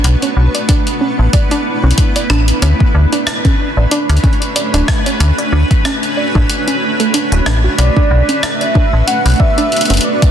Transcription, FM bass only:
X:1
M:4/4
L:1/16
Q:"Swing 16ths" 1/4=93
K:D
V:1 name="FM bass" clef=bass
B,,, z B,,, z4 A,,, z3 B,,, z2 A,,, z | D,, z D,, z4 A,,, z D,, z3 D,,, z2 | D,, z D,, z4 A,,, z4 z D,,, A,,, z | B,,, z B,,, z4 A,,, z B,,, z3 F,,, z2 |]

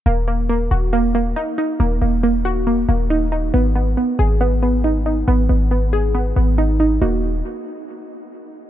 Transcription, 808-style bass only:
X:1
M:4/4
L:1/8
Q:1/4=138
K:Ebm
V:1 name="808-style bass" clef=bass
E,,,3 E,,,3 z2 | E,,, E,,,4 E,,,3 | A,,,2 z A,,,4- A,,, | A,,, A,,,4 A,,,3 |
E,,,2 z6 |]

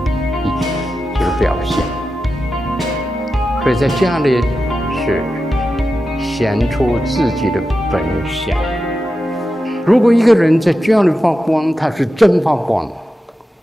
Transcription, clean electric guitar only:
X:1
M:4/4
L:1/8
Q:1/4=110
K:Fm
V:1 name="Clean electric guitar"
E F E2 A F F2 | E F E2 A F F2 | E F E2 G E E2 | =D E D2 G E E [FAcf]- |
[FAcf]8- | [FAcf]8 |]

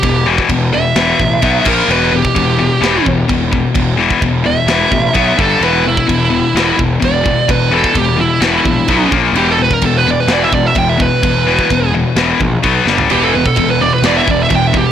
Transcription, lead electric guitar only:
X:1
M:4/4
L:1/16
Q:1/4=128
K:Em
V:1 name="Lead electric guitar"
G2 z4 e8 ^A2 | B2 G8 z6 | z6 e8 A2 | B2 E8 z2 d4 |
B2 A2 G2 E8 z2 | G A B ^A =A B d B d e d e g e B2- | B6 z8 z2 | G A B A A B d B d e d e g e G2 |]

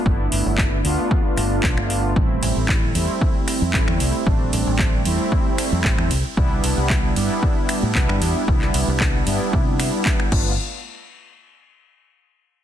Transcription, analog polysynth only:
X:1
M:4/4
L:1/8
Q:1/4=114
K:C
V:1 name="Analog polysynth"
[A,B,DE]3 [A,B,DF]4- [A,B,DF] | [G,A,CE]3 [G,A,CE]3 [G,A,CE]2 | [G,A,CD]3 [G,A,CE]4 z | [G,B,DE]3 [G,B,DE]3 [G,B,DE]2 |
[G,B,DE]3 [G,B,DE]4 [A,B,DF] | z8 |]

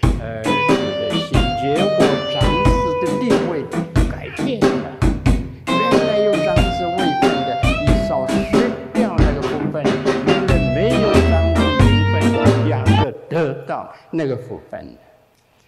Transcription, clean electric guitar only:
X:1
M:4/4
L:1/8
Q:"Swing" 1/4=92
K:Gdor
V:1 name="Clean electric guitar" clef=bass
[G,,D,] [G,,D,] [G,,E,] [G,,E,] [G,,D,] [G,,D,] [G,,D,] [G,,D,] | [G,,D,] [G,,D,] [G,,E,] [G,,E,] [G,,D,] [G,,D,] [G,,D,] [G,,D,] | [F,,C,] [F,,C,] [F,,D,] [F,,D,] [F,,C,] [F,,C,] [F,,C,] [F,,C,] | [C,G,] [C,G,] [C,A,] [C,A,] [G,,D,] [G,,D,] [G,,D,] [G,,D,] |
[C,G,] [C,G,] [C,A,] [C,A,] [C,B,] [C,B,] [C,A,] [C,A,] |]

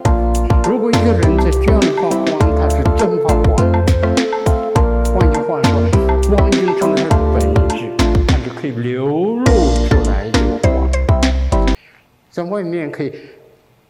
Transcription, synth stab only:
X:1
M:4/4
L:1/16
Q:1/4=102
K:Bblyd
V:1 name="Synth stab"
[B,DF]3 [B,DF] z2 [B,DF] z [G,CE] z2 [G,CE] z2 [G,CE] z | [A,DF]3 [A,DF] z2 [A,DF] z [A,CF] z2 [A,CF] z2 [A,CF] z | [B,DF]3 [B,DF] z2 [B,DF] z [G,CE] z2 [G,CE] z2 [G,CE] z | [A,DF]3 [A,DF] z2 [A,DF] z8 z |
[B,DF]3 [B,DF] z2 [B,DF] z [G,CE] z2 [G,CE] z2 [G,CE] z |]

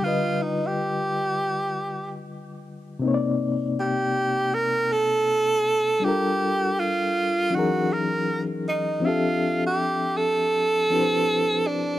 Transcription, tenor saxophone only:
X:1
M:4/4
L:1/16
Q:"Swing 16ths" 1/4=80
K:Cdor
V:1 name="Tenor saxophone"
F2 E G8 z4 z | z4 G4 B2 A6 | G4 F4 ^F2 ^A3 z ^D2 | F3 G3 A8 D2 |]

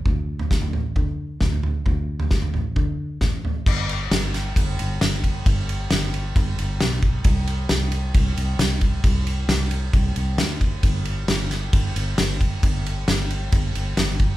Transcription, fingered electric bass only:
X:1
M:4/4
L:1/8
Q:1/4=134
K:Dmix
V:1 name="Fingered electric bass" clef=bass
D,,2 D,, A,,, D,2 D,,2 | D,,2 D,, A,,, D,2 A,,,2 | G,,,2 G,,,2 G,,, G,,, G,,,2 | G,,,2 G,,,2 G,,, G,,, B,,,2 |
C,,2 C,,2 C,, C,, C,,2 | C,,2 C,,2 C,, C,, D,,2 | G,,,2 G,,,2 G,,, G,,, G,,,2 | G,,,2 G,,,2 G,,, G,,, G,,,2 |]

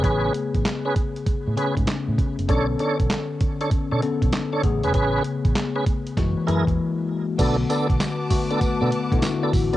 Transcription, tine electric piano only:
X:1
M:4/4
L:1/16
Q:"Swing 16ths" 1/4=98
K:Bdor
V:1 name="Tine electric piano"
[C,A,B,G]4- [C,A,B,G] z4 z [C,A,B,C]4- [C,A,B,C] z | [D,B,CA]6- [D,B,CA] z3 [D,B,CA]4 [C,A,B,G]2- | [C,A,B,G]4- [C,A,B,G] z3 [E,G,^A,F]2 [E,G,A,E]4- [E,G,A,E] z | [D,A,B,F]4- [D,A,B,F] z [D,A,B,F]4 z [D,A,B,EF]4 z |]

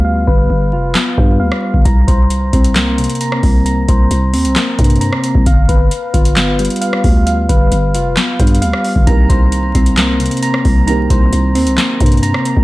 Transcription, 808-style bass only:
X:1
M:4/4
L:1/16
Q:1/4=133
K:Cm
V:1 name="808-style bass" clef=bass
D,,2 G,,,2 G,,,2 F,,,2 z2 G,,2 D,, z2 G,,, | C,,2 C,,4 C,,4- C,, z3 C,,2- | C,,2 C,,2 C,,2 E,, C,, z2 G,,3 z2 C,, | G,,,2 G,,,2 z2 G,,,4- G,,, z3 D,,2- |
D,,2 G,,,2 G,,,2 F,,,2 z2 G,,2 D,, z2 G,,, | C,,2 C,,4 C,,4- C,, z3 C,,2- | C,,2 C,,2 C,,2 E,, C,, z2 G,,3 z2 C,, |]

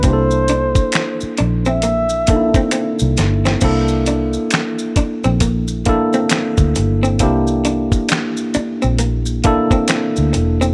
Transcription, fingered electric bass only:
X:1
M:4/4
L:1/16
Q:"Swing 16ths" 1/4=67
K:Cmix
V:1 name="Fingered electric bass" clef=bass
C,,4 z2 B,,,4- B,,, z2 C,, G,,,2 | C,,4 z3 B,,,4 z2 D,, G,,,2 | C,,4 z3 B,,,4 z2 D,, E,,,2 |]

